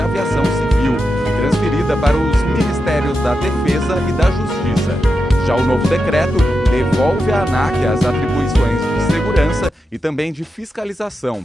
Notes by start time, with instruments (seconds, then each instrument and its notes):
Already playing: tine electric piano G#2 G#3 B3 D#4 G#4 B4, analog synth pad B2 D#3 G#3 G#4, flugelhorn A#4
0.04 muted clean electric guitar stroke
0.17 clean electric guitar B3 D#4 G#4 B4, closed hi-hat
0.30 fingered electric bass G#1, tine electric piano G#3 B3 D#4 G#4 D#5, clean electric guitar B3 D#4 G#4 B4
0.44 fingered electric bass G#1, clean electric guitar B3 D#4 G#4 B4, snare, closed hi-hat, tambourine
0.71 fingered electric bass G#1, muted clean electric guitar stroke, kick, closed hi-hat
0.85 clean electric guitar B3 D#4 G#4 B4
0.98 fingered electric bass G#1, flugelhorn B4, closed hi-hat
1.12 muted clean electric guitar stroke
1.25 fingered electric bass G#1, clean electric guitar B3 D#4 G#4 B4, closed hi-hat
1.38 tine electric piano G#3 B3 D#4 G#4 A#4, muted clean electric guitar stroke
1.52 fingered electric bass G#1, flugelhorn G#4, muted clean electric guitar stroke, snare, closed hi-hat, tambourine
1.66 clean electric guitar B3 D#4 G#4 B4
1.79 fingered electric bass C2, muted clean electric guitar stroke, open hi-hat
1.93 muted clean electric guitar stroke
2.06 fingered electric bass C#2, analog synth pad C#3 F4, tine electric piano C#3 G#3 B3 C#4 F4 G#4, clean electric guitar G#3 C#4 F4 B4, horn section F4 G#4 C#5, flugelhorn A#4, kick, closed hi-hat
2.20 muted clean electric guitar stroke
2.33 clean electric guitar G#3 C#4 F4 B4, horn section D#4 F#4 A#4, kick, closed hi-hat
2.46 fingered electric bass C#2, tine electric piano G#3 B3 C#4 E4 G#4, clean electric guitar G#3 C#4 F4 B4
2.54 tine electric piano F4
2.60 fingered electric bass C#2, clean electric guitar G#3 C#4 F4 B4, flugelhorn G#4, snare, closed hi-hat, tambourine
2.74 horn section C#4 F4 G#4, muted clean electric guitar stroke
2.87 fingered electric bass C#2, horn section D#4 F#4 A#4, muted clean electric guitar stroke, closed hi-hat
3.01 clean electric guitar G#3 C#4 F4 B4
3.14 fingered electric bass C#2, flugelhorn G#4, closed hi-hat
3.28 horn section C#4 F4 G#4, muted clean electric guitar stroke
3.41 fingered electric bass C#2, clean electric guitar G#3 C#4 F4 B4, horn section C#4 F4 G#4, closed hi-hat
3.54 tine electric piano G#3 B3 C#4 F4 G#4, muted clean electric guitar stroke
3.68 fingered electric bass C#2, flugelhorn F4, muted clean electric guitar stroke, snare, closed hi-hat, tambourine
3.82 clean electric guitar G#3 C#4 F4 B4
3.95 fingered electric bass F1, clean electric guitar G#3 C#4 F4 B4, open hi-hat
4.09 muted clean electric guitar stroke
4.22 fingered electric bass F#1, tine electric piano G#3 A#3 C#4 F#4 G#4, analog synth pad G#3 C#4 F#4, clean electric guitar G#3 C#4 F#4 A#4, horn section G#4 A#4 C#5, flugelhorn G#4, kick, closed hi-hat
4.37 muted clean electric guitar stroke
4.49 clean electric guitar G#3 C#4 F#4 A#4, horn section C#4 F#4 A#4, closed hi-hat
4.62 fingered electric bass F#1, tine electric piano G#3 A#3 C#4 F#4 A#4, clean electric guitar G#3 C#4 F#4 A#4
4.76 fingered electric bass F#1, clean electric guitar G#3 C#4 F#4 A#4, snare, closed hi-hat, tambourine
4.90 horn section A#3 C#4 G#4, muted clean electric guitar stroke
5.03 fingered electric bass F#1, horn section A#3 C#4 G#4, flugelhorn A#4, muted clean electric guitar stroke, kick, closed hi-hat
5.17 clean electric guitar G#3 C#4 F#4 A#4
5.30 fingered electric bass F#1, flugelhorn A#4, kick, closed hi-hat
5.44 horn section C#4 F#4 A#4, muted clean electric guitar stroke
5.57 fingered electric bass F#1, clean electric guitar G#3 C#4 F#4 A#4, horn section C#4 F#4 A#4, closed hi-hat
5.71 tine electric piano G#3 A#3 C#4 F#4 G#4, muted clean electric guitar stroke
5.84 fingered electric bass F#1, flugelhorn C#5, muted clean electric guitar stroke, snare, closed hi-hat, tambourine
5.98 clean electric guitar G#3 C#4 F#4 A#4
6.12 fingered electric bass F1, clean electric guitar G#3 C#4 F#4 A#4, flugelhorn C#5, open hi-hat
6.25 muted clean electric guitar stroke
6.32 flugelhorn C#5
6.38 fingered electric bass F#1, analog synth pad B2 D#3, tine electric piano A#3 B3 D#4 F#4 A#4, clean electric guitar A#3 D#4 F#4 A#4, flugelhorn B4, kick, closed hi-hat
6.52 muted clean electric guitar stroke
6.65 clean electric guitar A#3 D#4 F#4 A#4, kick, closed hi-hat
6.79 fingered electric bass F#1, tine electric piano A#3 B3 D4 F#4 C#5, clean electric guitar A#3 D#4 F#4 A#4, flugelhorn A#4
6.86 tine electric piano D#4
6.92 fingered electric bass F#1, clean electric guitar A#3 D#4 F#4 A#4, snare, closed hi-hat, tambourine
7.06 muted clean electric guitar stroke
7.20 fingered electric bass F#1, flugelhorn F#4, muted clean electric guitar stroke, closed hi-hat
7.33 clean electric guitar A#3 D#4 F#4 A#4
7.47 fingered electric bass F#1, closed hi-hat
7.60 muted clean electric guitar stroke
7.73 fingered electric bass F#1, clean electric guitar A#3 D#4 F#4 A#4, closed hi-hat
7.87 tine electric piano A#3 B3 D#4 F#4 A#4, muted clean electric guitar stroke
8.01 fingered electric bass F#1, flugelhorn F#4, muted clean electric guitar stroke, snare, closed hi-hat, tambourine
8.14 clean electric guitar A#3 D#4 F#4 A#4
8.28 fingered electric bass G1, clean electric guitar A#3 D#4 F#4 A#4, open hi-hat
8.42 muted clean electric guitar stroke
8.54 fingered electric bass G#1, tine electric piano G#2 G#3 B3 D#4 G#4 B4, clean electric guitar G#3 B3 D#4 G#4, analog synth pad G#3 B3 G#4, flugelhorn A#4, kick, closed hi-hat
8.69 muted clean electric guitar stroke
8.82 clean electric guitar G#3 B3 D#4 G#4, closed hi-hat
8.95 fingered electric bass G#1, tine electric piano G#3 B3 D#4 G#4 C#5, clean electric guitar G#3 B3 D#4 G#4
9.09 fingered electric bass G#1, clean electric guitar G#3 B3 D#4 G#4, flugelhorn B4, snare, closed hi-hat, tambourine
9.23 muted clean electric guitar stroke
9.36 fingered electric bass G#1, muted clean electric guitar stroke, kick, closed hi-hat
9.49 clean electric guitar G#3 B3 D#4 G#4
9.63 fingered electric bass C#2, analog synth pad C#3 F#3 F#4, tine electric piano C#3 G#3 C#4 F#4 G#4 C#5, flugelhorn C#5, closed hi-hat